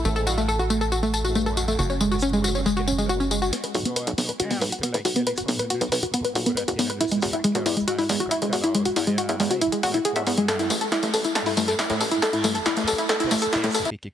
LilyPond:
<<
  \new Staff \with { instrumentName = "Synth pluck" } { \time 4/4 \key e \mixolydian \tempo 4 = 138 a16 a'16 fis'16 a16 a'16 fis'16 a16 a'16 fis'16 a16 a'16 fis'16 a16 a'16 fis'16 a16 | fis'16 cis'16 gis16 fis'16 cis'16 gis16 fis'16 cis'16 gis16 fis'16 cis'16 gis16 fis'16 cis'16 gis16 fis'16 | b16 b'16 fis'16 b16 b'16 fis'16 b16 b'16 fis'16 b16 b'16 fis'16 b16 b'16 fis'16 b16 | b'16 fis'16 b16 b'16 fis'16 b16 b'16 fis'16 b16 b'16 fis'16 b16 b'16 fis'16 b16 b'16 |
e'16 gis16 fis'16 e'16 gis16 fis'16 e'16 gis16 fis'16 e'16 gis16 fis'16 e'16 gis16 fis'16 e'16 | gis16 fis'16 e'16 gis16 fis'16 e'16 gis16 fis'16 e'16 gis16 fis'16 e'16 gis'16 e''16 b16 gis16 | a'16 e'16 a16 a'16 e'16 a16 a'16 e'16 a'16 e'16 a16 a'16 e'16 a16 a'16 e'16 | a'16 e'16 a16 a'16 e'16 a16 a'16 e'16 a'16 e'16 a16 a'16 e'16 a16 a'16 e'16 | }
  \new Staff \with { instrumentName = "Analog synth bass" } { \clef bass \time 4/4 \key e \mixolydian a,,1 | fis,,1 | r8 b,,16 r8 b,,16 b,,16 r8. b,,16 r8 fis,,16 b,,16 r16 | r8 b,,16 r8 b,,16 b,,16 r8. b,,16 r8 fis,,16 b,,16 r16 |
r8 e,16 r8 e,16 e,16 r8. e,16 r8 e,,16 e,16 r16 | r8 e,16 r8 e,16 e,16 r8. e,16 r8 e,16 e,16 r16 | r8 a,,16 r8 a,,16 a,,16 r8. a,,16 r8 a,16 a,,16 r16 | r8 a,,16 r8 a,,16 a,,16 r8. a,,16 r8 a,16 a,,16 r16 | }
  \new DrumStaff \with { instrumentName = "Drums" } \drummode { \time 4/4 tamb16 tamb16 tamb16 tamb16 tamb16 tamb16 tamb16 tamb16 tamb16 tamb16 tamb16 tamb16 tamb16 tamb16 tamb16 tamb16 | tamb16 tamb16 tamb16 tamb16 tamb16 tamb16 tamb16 tamb16 tamb16 tamb16 tamb16 tamb16 tamb16 tamb16 tamb16 tamb16 | hh16 hh16 hho16 hh16 hh16 hh16 hho16 hh16 hh16 hho16 hho16 hh16 hh16 hh16 hho16 hh16 | hh16 hh16 hho16 hh16 hh16 hh16 hho16 hh16 hh16 hh16 hho16 hh16 hh16 hh16 hho16 hh16 |
hh16 hh16 hho16 hh16 hh16 hh16 hho16 hh16 hh16 hho16 hho16 hh16 hh16 hh16 hho16 hh16 | hh16 hh16 hho16 hh16 hh16 hh16 hho16 hh16 hh16 hh16 hho16 hh16 hh16 hh16 hho16 hh16 | <hh sn tamb>16 <hh tamb>16 <hho tamb>16 <hh tamb>16 <hh sn tamb>16 <hh tamb>16 <hho tamb>16 <hh tamb>16 <hh sn tamb>16 <hho tamb>16 <hho tamb>16 <hh tamb>16 <hh sn tamb>16 <hh tamb>16 <hho tamb>16 <hh tamb>16 | <hh sn tamb>16 <hh tamb>16 <hho tamb>16 <hh tamb>16 <hh sn tamb>16 <hh tamb>16 <hho tamb>16 <hh tamb>16 <hh sn tamb>16 <hh tamb>16 <hho tamb>16 <hh tamb>16 <hh sn tamb>16 <hh tamb>16 <hho tamb>16 <hh tamb>16 | }
>>